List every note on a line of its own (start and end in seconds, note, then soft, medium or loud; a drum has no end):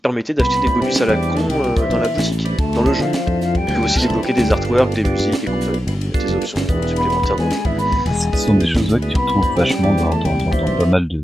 0.39 0.64 C2 medium
0.39 0.82 B3 medium
0.39 0.83 B5 medium
0.39 kick medium
0.39 ride medium
0.54 snare soft
0.54 ride medium
0.66 0.99 G3 medium
0.66 0.99 C4 medium
0.66 0.99 D4 medium
0.66 0.99 E4 medium
0.66 0.99 B4 medium
0.66 kick medium
0.66 hi-hat pedal medium
0.80 0.93 C3 medium
0.80 0.94 G3 medium
0.80 0.95 G5 medium
0.80 snare soft
0.80 ride medium
0.94 1.37 G3 medium
0.94 1.38 G5 medium
0.94 muted fretless electric bass stroke soft
0.94 snare loud
0.94 ride medium
1.08 1.45 E2 medium
1.08 1.40 G3 medium
1.08 1.40 C4 medium
1.08 1.40 D4 medium
1.08 1.41 E4 medium
1.08 1.40 D5 medium
1.08 ride medium
1.22 hi-hat pedal medium
1.36 1.49 A3 medium
1.36 1.49 A5 medium
1.36 snare soft
1.36 ride medium
1.49 1.74 C2 medium
1.49 1.76 G3 medium
1.49 1.56 E4 soft
1.49 1.56 D5 soft
1.49 1.75 G5 medium
1.49 ride medium
1.64 ride medium
1.76 2.28 E3 medium
1.76 2.09 G3 medium
1.76 2.09 C4 medium
1.76 2.09 D4 medium
1.76 2.09 E4 medium
1.76 2.09 C5 medium
1.76 2.28 E5 medium
1.76 muted fretless electric bass stroke soft
1.76 kick medium
1.76 hi-hat pedal medium
1.89 2.02 B1 medium
1.89 ride medium
2.03 muted fretless electric bass stroke soft
2.03 ride medium
2.17 2.54 A1 medium
2.17 2.24 E4 soft
2.17 2.25 B4 soft
2.17 snare medium
2.17 ride medium
2.32 hi-hat pedal medium
2.45 2.59 G3 medium
2.45 2.59 C4 medium
2.45 2.59 D4 medium
2.45 2.59 E4 medium
2.45 2.59 B4 medium
2.45 ride medium
2.58 2.83 D2 medium
2.58 3.05 A3 medium
2.58 3.02 A5 medium
2.58 kick medium
2.58 ride medium
2.73 snare soft
2.73 ride soft
2.86 3.18 F3 medium
2.86 3.18 C4 medium
2.86 3.18 D4 medium
2.86 3.18 E4 medium
2.86 3.18 A4 medium
2.86 kick medium
2.86 hi-hat pedal medium
2.99 3.12 D3 medium
2.99 3.15 F3 soft
2.99 3.13 F5 medium
2.99 snare soft
2.99 ride soft
3.13 3.41 F3 medium
3.13 3.39 F5 medium
3.13 muted fretless electric bass stroke soft
3.13 snare loud
3.13 ride medium
3.26 3.64 F2 medium
3.26 3.59 F3 medium
3.26 3.59 C4 medium
3.26 3.59 D4 medium
3.26 3.59 E4 medium
3.26 3.59 A4 medium
3.26 kick medium
3.26 ride soft
3.41 3.61 F3 medium
3.41 3.58 F5 medium
3.41 snare soft
3.41 hi-hat pedal medium
3.55 3.98 G5 medium
3.55 kick medium
3.55 ride soft
3.59 4.00 G3 medium
3.68 3.93 D2 loud
3.68 3.75 E4 soft
3.68 3.75 G4 soft
3.68 ride medium
3.83 ride soft
3.95 4.27 F3 medium
3.95 4.24 A3 medium
3.95 4.27 C4 medium
3.95 4.28 D4 medium
3.95 4.27 E4 medium
3.95 4.28 B4 medium
3.95 4.23 A5 medium
3.95 muted fretless electric bass stroke soft
3.95 kick medium
3.95 hi-hat pedal medium
4.10 4.22 C2 medium
4.10 ride soft
4.23 4.63 G3 medium
4.23 4.62 G5 medium
4.23 ride medium
4.37 4.50 D2 medium
4.37 4.43 E4 soft
4.37 4.43 C5 soft
4.37 snare medium
4.37 ride soft
4.50 5.15 G1 medium
4.50 4.94 G3 medium
4.50 4.94 B3 medium
4.50 4.94 D4 medium
4.50 4.94 F4 medium
4.50 4.94 A4 medium
4.50 kick medium
4.50 hi-hat pedal medium
4.65 ride medium
4.78 ride medium
4.92 snare soft
4.92 ride medium
5.04 5.36 G3 medium
5.04 5.37 B3 medium
5.04 5.37 D4 medium
5.04 5.37 F4 medium
5.04 5.37 G4 loud
5.04 kick medium
5.04 hi-hat pedal medium
5.19 5.31 G2 medium
5.19 ride medium
5.32 muted fretless electric bass stroke soft
5.32 snare medium
5.32 ride medium
5.46 5.83 B1 medium
5.46 5.78 G3 medium
5.46 5.78 B3 medium
5.46 5.78 D4 medium
5.46 5.78 F4 medium
5.46 5.78 B4 medium
5.46 ride medium
5.61 snare soft
5.61 hi-hat pedal medium
5.74 ride medium
5.87 6.12 G1 medium
5.87 5.94 F4 soft
5.87 5.94 B4 soft
5.87 ride medium
6.01 ride medium
6.14 6.46 G3 medium
6.14 6.46 B3 medium
6.14 6.46 D4 medium
6.14 6.46 F4 medium
6.14 6.46 A4 loud
6.14 muted fretless electric bass stroke soft
6.14 kick medium
6.14 hi-hat pedal medium
6.28 6.41 F1 medium
6.28 ride medium
6.42 ride medium
6.56 6.68 G1 medium
6.56 6.62 F4 soft
6.56 6.62 B4 soft
6.56 snare medium
6.56 ride medium
6.69 7.34 E1 medium
6.69 7.13 G#3 medium
6.69 7.13 B3 medium
6.69 7.13 D4 medium
6.69 7.13 E4 medium
6.69 7.13 B4 medium
6.69 kick medium
6.69 hi-hat pedal medium
6.82 ride medium
6.96 7.35 B3 medium
6.96 7.35 B5 medium
6.96 ride medium
7.10 snare soft
7.10 ride medium
7.23 7.55 G#3 medium
7.23 7.55 B3 medium
7.23 7.55 D4 medium
7.23 7.56 E4 medium
7.23 7.56 B4 medium
7.23 kick medium
7.23 hi-hat pedal medium
7.38 7.50 E2 medium
7.38 7.68 G#3 medium
7.38 7.66 G#5 medium
7.38 snare soft
7.38 ride medium
7.50 muted fretless electric bass stroke soft
7.50 snare medium
7.50 ride medium
7.65 8.02 G#1 medium
7.65 7.82 E3 medium
7.65 7.97 G#3 medium
7.65 7.97 B3 medium
7.65 7.97 D4 medium
7.65 7.97 E4 medium
7.65 7.97 B4 medium
7.65 7.79 E5 medium
7.65 kick medium
7.65 ride medium
7.77 8.07 B3 medium
7.77 8.04 B5 medium
7.77 hi-hat pedal medium
7.92 kick medium
7.92 ride soft
8.05 8.30 E1 medium
8.05 8.12 E4 soft
8.05 8.12 B4 soft
8.05 8.56 G#5 medium
8.05 ride medium
8.10 8.59 G#3 medium
8.20 ride medium
8.33 8.65 G#3 medium
8.33 8.65 B3 medium
8.33 8.65 D4 medium
8.33 8.65 E4 medium
8.33 8.65 G#4 medium
8.33 kick medium
8.33 hi-hat pedal medium
8.47 8.59 D2 medium
8.47 ride soft
8.60 8.85 E2 medium
8.60 ride medium
8.75 8.81 E4 soft
8.75 8.81 B4 soft
8.75 kick medium
8.75 snare medium
8.75 ride soft
8.88 9.13 D2 medium
8.88 hi-hat pedal medium
9.02 9.15 G#3 medium
9.02 9.15 B3 medium
9.02 9.15 D4 medium
9.02 9.15 E4 medium
9.02 9.16 G#4 medium
9.02 ride medium
9.14 9.40 C2 medium
9.14 9.60 B3 medium
9.14 9.57 B5 medium
9.14 kick medium
9.14 ride medium
9.29 ride medium
9.41 9.74 G3 medium
9.41 9.74 C4 medium
9.41 9.74 D4 medium
9.41 9.74 E4 medium
9.41 9.74 B4 medium
9.41 kick medium
9.41 hi-hat pedal medium
9.55 9.69 C3 medium
9.55 9.71 G3 medium
9.55 9.68 G5 medium
9.55 snare soft
9.55 ride medium
9.68 10.13 G3 medium
9.68 10.12 G5 medium
9.68 muted fretless electric bass stroke soft
9.68 snare loud
9.68 ride medium
9.83 10.21 E2 medium
9.83 10.15 G3 medium
9.83 10.15 C4 medium
9.83 10.16 D4 medium
9.83 10.15 E4 medium
9.83 10.16 D5 medium
9.83 ride soft
9.97 snare soft
9.97 hi-hat pedal medium
10.11 10.28 A3 medium
10.11 10.26 A5 medium
10.11 ride soft
10.24 10.50 C2 medium
10.24 10.56 G3 medium
10.24 10.32 E4 soft
10.24 10.32 A4 soft
10.24 10.54 G5 medium
10.24 ride medium
10.39 ride medium
10.51 10.93 E3 medium
10.51 10.84 G3 medium
10.51 10.84 C4 medium
10.51 10.84 D4 medium
10.51 10.84 E4 medium
10.51 10.84 C5 medium
10.51 10.93 E5 medium
10.51 kick medium
10.51 hi-hat pedal medium
10.67 10.79 B1 medium
10.67 ride medium
10.80 muted fretless electric bass stroke soft
10.80 ride medium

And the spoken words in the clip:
permettaient d'acheter des bonus à la con dans la boutique dans le jeu tu peux aussi débloquer des artworks, des musiques et compagnie, tes options euh, supplémentaires dans le jeu. Ce qui sont des choses que tu retrouves vachement dans, dans, dans, pas mal de.